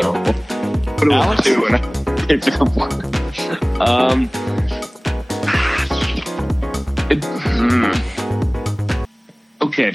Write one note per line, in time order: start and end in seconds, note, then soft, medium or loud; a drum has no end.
0.02 0.11 F#2 loud
0.02 open hi-hat loud
0.02 shaker medium
0.14 0.44 F#2 medium
0.14 0.28 F#3 medium
0.14 0.28 A#3 medium
0.14 0.28 C#4 medium
0.14 0.39 C#4 medium
0.14 0.28 F4 medium
0.14 0.39 F4 medium
0.14 0.39 F#4 medium
0.14 0.28 G#4 loud
0.14 0.39 A#4 loud
0.14 shaker soft
0.26 kick loud
0.26 clap loud
0.26 shaker soft
0.39 shaker soft
0.49 0.60 G#2 soft
0.49 0.84 G#3 medium
0.49 0.84 B3 medium
0.49 0.79 B3 medium
0.49 0.84 D#4 medium
0.49 0.84 F#4 medium
0.49 0.79 F#4 medium
0.49 0.84 G#4 medium
0.49 0.80 G#4 medium
0.49 0.80 A#4 medium
0.49 clap medium
0.49 open hi-hat loud
0.49 shaker medium
0.63 0.92 G#2 medium
0.63 shaker soft
0.74 kick loud
0.74 shaker soft
0.87 1.00 G#3 medium
0.87 0.98 B3 loud
0.87 1.00 B3 medium
0.87 1.01 D#4 medium
0.87 1.01 F#4 medium
0.87 0.98 F#4 medium
0.87 0.98 G#4 loud
0.87 1.01 A#4 medium
0.87 0.98 B4 loud
0.87 shaker soft
0.98 1.07 G#2 loud
0.98 open hi-hat loud
0.98 high woodblock medium
0.98 shaker medium
1.11 1.40 G#2 medium
1.11 muted clean electric guitar stroke soft
1.11 shaker soft
1.22 1.37 G#3 medium
1.22 1.35 B3 medium
1.22 1.37 B3 medium
1.22 1.37 D#4 medium
1.22 1.37 F#4 medium
1.22 1.35 F#4 medium
1.22 1.35 G#4 medium
1.22 1.35 A#4 medium
1.22 1.37 B4 loud
1.22 kick loud
1.22 clap loud
1.22 shaker soft
1.36 shaker soft
1.46 1.61 G#3 medium
1.46 1.61 B3 medium
1.46 1.61 D#4 medium
1.46 1.61 F#4 medium
1.46 1.61 A#4 loud
1.46 muted clean electric guitar stroke soft
1.46 open hi-hat loud
1.46 shaker medium
1.60 shaker soft
1.69 1.93 F3 loud
1.69 1.93 B3 medium
1.69 1.88 C#4 loud
1.69 1.93 C#4 medium
1.69 1.93 D#4 medium
1.69 1.88 F4 medium
1.69 1.89 G#4 loud
1.69 1.93 G#4 loud
1.69 1.89 B4 loud
1.69 kick loud
1.69 shaker soft
1.83 high woodblock medium
1.83 shaker soft
1.94 2.03 C#2 loud
1.94 open hi-hat loud
1.94 shaker medium
2.07 2.36 C#2 medium
2.07 2.20 F3 medium
2.07 2.20 B3 medium
2.07 2.21 C#4 medium
2.07 2.31 C#4 medium
2.07 2.21 D#4 medium
2.07 2.31 F4 medium
2.07 2.31 G#4 medium
2.07 2.21 G#4 loud
2.07 2.31 B4 loud
2.07 shaker soft
2.18 kick loud
2.18 clap loud
2.18 shaker soft
2.32 shaker soft
2.42 2.76 F3 medium
2.42 2.76 B3 medium
2.42 2.76 C#4 medium
2.42 2.76 D#4 medium
2.42 2.76 F4 medium
2.42 open hi-hat loud
2.42 shaker medium
2.55 2.84 C#2 medium
2.55 muted clean electric guitar stroke medium
2.55 shaker soft
2.66 muted clean electric guitar stroke soft
2.66 kick loud
2.66 shaker soft
2.79 2.92 F3 medium
2.79 2.92 B3 medium
2.79 2.90 C#4 loud
2.79 2.93 C#4 medium
2.79 2.93 D#4 medium
2.79 2.90 F4 loud
2.79 2.91 G#4 loud
2.79 2.93 G#4 medium
2.79 2.91 C#5 loud
2.79 shaker soft
2.91 2.99 C#2 loud
2.91 open hi-hat loud
2.91 high woodblock medium
2.91 shaker medium
3.03 3.32 C#2 medium
3.03 muted clean electric guitar stroke soft
3.03 shaker soft
3.14 3.29 F3 medium
3.14 3.29 B3 medium
3.14 3.27 C#4 medium
3.14 3.29 C#4 medium
3.14 3.29 D#4 medium
3.14 3.27 F4 medium
3.14 3.27 G#4 medium
3.14 3.29 A#4 loud
3.14 3.27 B4 loud
3.14 kick loud
3.14 clap loud
3.14 shaker soft
3.28 shaker soft
3.38 3.53 F3 medium
3.38 3.53 B3 medium
3.38 3.53 C#4 medium
3.38 3.53 D#4 medium
3.38 3.53 G#4 loud
3.38 muted clean electric guitar stroke soft
3.38 open hi-hat loud
3.38 shaker medium
3.52 shaker soft
3.61 3.85 F#3 loud
3.61 3.85 A#3 medium
3.61 3.81 C#4 loud
3.61 3.85 C#4 medium
3.61 3.85 F4 medium
3.61 3.81 F4 medium
3.61 3.81 F#4 loud
3.61 3.85 G#4 loud
3.61 3.81 A#4 loud
3.61 kick loud
3.61 shaker soft
3.75 high woodblock medium
3.75 shaker soft
3.86 3.95 F#2 loud
3.86 open hi-hat loud
3.86 high woodblock medium
3.86 shaker medium
3.98 4.28 F#2 medium
3.98 4.12 F#3 medium
3.98 4.12 A#3 medium
3.98 4.12 C#4 medium
3.98 4.23 C#4 medium
3.98 4.13 F4 medium
3.98 4.23 F4 medium
3.98 4.23 F#4 medium
3.98 4.13 G#4 medium
3.98 4.23 G#4 loud
3.98 shaker soft
4.10 kick loud
4.10 clap loud
4.10 shaker soft
4.24 shaker soft
4.34 4.45 G#2 soft
4.34 4.68 G#3 medium
4.34 4.68 B3 medium
4.34 4.63 B3 medium
4.34 4.68 D#4 medium
4.34 4.68 F#4 medium
4.34 4.63 F#4 medium
4.34 4.68 G#4 medium
4.34 4.64 G#4 medium
4.34 4.64 A#4 medium
4.34 clap medium
4.34 open hi-hat loud
4.34 shaker medium
4.47 4.58 G#2 medium
4.47 shaker soft
4.58 4.67 G#2 medium
4.58 kick loud
4.58 shaker soft
4.71 4.84 G#3 medium
4.71 4.84 B3 medium
4.71 4.82 B3 loud
4.71 4.84 D#4 medium
4.71 4.84 F#4 medium
4.71 4.82 F#4 medium
4.71 4.82 G#4 loud
4.71 4.85 A#4 medium
4.71 4.82 A#4 loud
4.71 shaker soft
4.82 open hi-hat loud
4.82 high woodblock medium
4.82 shaker medium
4.95 muted clean electric guitar stroke soft
4.95 shaker soft
5.05 5.21 G#3 medium
5.05 5.21 B3 medium
5.05 5.19 B3 medium
5.05 5.21 D#4 medium
5.05 5.21 F#4 medium
5.05 5.19 F#4 medium
5.05 5.19 G#4 medium
5.05 5.19 A#4 medium
5.05 5.21 B4 loud
5.05 kick loud
5.05 clap loud
5.05 shaker soft
5.19 shaker soft
5.29 5.41 G#2 soft
5.29 5.45 G#3 medium
5.29 5.45 B3 medium
5.29 5.45 D#4 medium
5.29 5.45 F#4 medium
5.29 5.45 A#4 medium
5.29 muted clean electric guitar stroke soft
5.29 snare medium
5.29 open hi-hat loud
5.29 shaker medium
5.43 5.50 G#2 medium
5.43 snare loud
5.43 shaker soft
5.53 5.76 F3 loud
5.53 5.76 B3 medium
5.53 5.77 C#4 medium
5.53 5.73 C#4 loud
5.53 5.77 D#4 medium
5.53 5.73 F4 loud
5.53 5.77 G#4 loud
5.53 5.73 G#4 medium
5.53 5.73 B4 loud
5.53 kick loud
5.53 crash medium
5.53 shaker soft
5.67 high woodblock medium
5.67 shaker soft
5.78 5.87 C#2 loud
5.78 open hi-hat loud
5.78 shaker medium
5.90 6.20 C#2 medium
5.90 6.04 F3 medium
5.90 6.04 B3 medium
5.90 6.04 C#4 medium
5.90 6.15 C#4 medium
5.90 6.04 D#4 medium
5.90 6.15 F4 medium
5.90 6.15 G#4 medium
5.90 6.04 G#4 loud
5.90 6.15 C#5 loud
5.90 shaker soft
6.02 kick loud
6.02 clap loud
6.02 shaker soft
6.16 shaker soft
6.26 6.60 F3 medium
6.26 6.60 B3 medium
6.26 6.60 C#4 medium
6.26 6.60 D#4 medium
6.26 6.60 F4 medium
6.26 open hi-hat loud
6.26 shaker medium
6.39 6.68 C#2 medium
6.39 muted clean electric guitar stroke medium
6.39 shaker soft
6.50 muted clean electric guitar stroke soft
6.50 kick loud
6.50 shaker soft
6.62 6.76 F3 medium
6.62 6.76 B3 medium
6.62 6.74 C#4 loud
6.62 6.76 C#4 medium
6.62 6.76 D#4 medium
6.62 6.74 F4 medium
6.62 6.74 G#4 loud
6.62 6.77 G#4 medium
6.62 6.74 C#5 loud
6.62 shaker soft
6.74 6.83 C#2 loud
6.74 open hi-hat loud
6.74 high woodblock medium
6.74 shaker medium
6.87 7.16 C#2 medium
6.87 muted clean electric guitar stroke soft
6.87 shaker soft
6.98 7.13 F3 medium
6.98 7.13 B3 medium
6.98 7.11 C#4 medium
6.98 7.13 C#4 medium
6.98 7.13 D#4 medium
6.98 7.11 F4 medium
6.98 7.11 G#4 medium
6.98 7.13 A#4 loud
6.98 7.11 C#5 medium
6.98 kick loud
6.98 clap loud
6.98 shaker soft
7.12 shaker soft
7.22 7.37 F3 medium
7.22 7.37 B3 medium
7.22 7.37 C#4 medium
7.22 7.37 D#4 medium
7.22 7.37 G#4 loud
7.22 muted clean electric guitar stroke soft
7.22 open hi-hat loud
7.22 shaker medium
7.35 shaker soft
7.45 7.69 F#3 loud
7.45 7.69 A#3 medium
7.45 7.64 C#4 loud
7.45 7.69 C#4 medium
7.45 7.64 F4 medium
7.45 7.69 F4 medium
7.45 7.65 F#4 loud
7.45 7.69 G#4 loud
7.45 7.65 A#4 loud
7.45 kick loud
7.45 shaker soft
7.59 high woodblock medium
7.59 shaker soft
7.70 7.79 F#2 loud
7.70 open hi-hat loud
7.70 shaker medium
7.82 8.12 F#2 medium
7.82 7.96 F#3 medium
7.82 7.96 A#3 medium
7.82 8.07 C#4 medium
7.82 7.96 C#4 medium
7.82 7.96 F4 medium
7.82 8.07 F4 medium
7.82 8.07 F#4 medium
7.82 7.97 G#4 loud
7.82 8.07 A#4 medium
7.82 shaker soft
7.94 kick loud
7.94 clap loud
7.94 shaker soft
8.07 shaker soft
8.17 8.28 G#2 soft
8.17 8.52 G#3 medium
8.17 8.47 B3 medium
8.17 8.52 B3 medium
8.17 8.52 D#4 medium
8.17 8.47 F#4 medium
8.17 8.52 F#4 medium
8.17 8.47 G#4 medium
8.17 8.52 G#4 medium
8.17 8.47 A#4 medium
8.17 clap medium
8.17 open hi-hat loud
8.17 shaker medium
8.31 8.60 G#2 medium
8.31 shaker soft
8.42 kick loud
8.42 shaker soft
8.54 8.68 G#3 medium
8.54 8.68 B3 medium
8.54 8.66 B3 medium
8.54 8.68 D#4 medium
8.54 8.66 F#4 medium
8.54 8.68 F#4 medium
8.54 8.66 G#4 loud
8.54 8.68 A#4 medium
8.54 8.66 B4 loud
8.54 shaker soft
8.66 8.75 G#2 loud
8.66 open hi-hat loud
8.66 high woodblock medium
8.66 shaker medium
8.79 9.05 G#2 medium
8.79 muted clean electric guitar stroke soft
8.79 shaker soft
8.89 9.05 G#3 medium
8.89 9.03 B3 medium
8.89 9.05 B3 medium
8.89 9.05 D#4 medium
8.89 9.03 F#4 medium
8.89 9.05 F#4 medium
8.89 9.03 G#4 medium
8.89 9.05 B4 loud
8.89 9.03 C#5 loud
8.89 kick loud
8.89 clap loud
8.89 shaker soft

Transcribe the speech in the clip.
So, Put it Alex? two, and I, it's a one. Um, it, hmm. Okay.